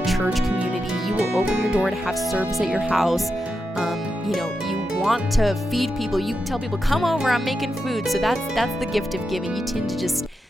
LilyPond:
<<
  \new Staff \with { instrumentName = "Steel-string acoustic guitar" } { \time 3/4 \key a \major \tempo 4 = 105 fis'8 fis'4 e'8 fis'8 gis'8~ | gis'2 r4 | r8 gis'4 cis''8 b'8 a'16 gis'16~ | gis'2~ gis'8 r8 |
r8 gis'4 cis''8 b'8 cis''16 b'16~ | b'2~ b'8 r8 | }
  \new Staff \with { instrumentName = "Steel-string acoustic guitar" } { \time 3/4 \key a \major fis8 b8 dis'8 b8 dis'8 b8 | b8 e'8 gis'8 e'8 gis'8 e'8 | e8 cis'8 gis'4 cis'8 gis'8 | e8 d'8 gis'8 b8 d'8 gis'8 |
e8 cis'8 gis'4 cis'8 gis'8 | e8 d'8 a'8 b8 d'8 a'8 | }
  \new Staff \with { instrumentName = "String section" } { \time 3/4 \key a \major << { <dis fis'>2. | <e gis'>2. | r2. | r2. |
r2. | r2. | } \\ { b2.~ | b2. | r2. | r2. |
r2. | r2. | } >> }
  \new Staff \with { instrumentName = "Steel-string acoustic guitar" } { \clef bass \time 3/4 \key a \major << { dis'2 b8 <b dis' fis'>8 | b2 gis8 <gis b gis'>8 | gis'8 cis'8 gis4 cis'4 | d'8 d'8 gis2 |
<e gis cis' gis'>8 cis'8 gis4 cis'4 | <e a d' e'>8 d'8 a4 d'4 | } \\ { b,2. | e,2. | a,4 e4 e,4 | gis,4 e4 fis,8 gis,8 |
a,4 e4 e,4 | e,4 e4 b,4 | } >> }
>>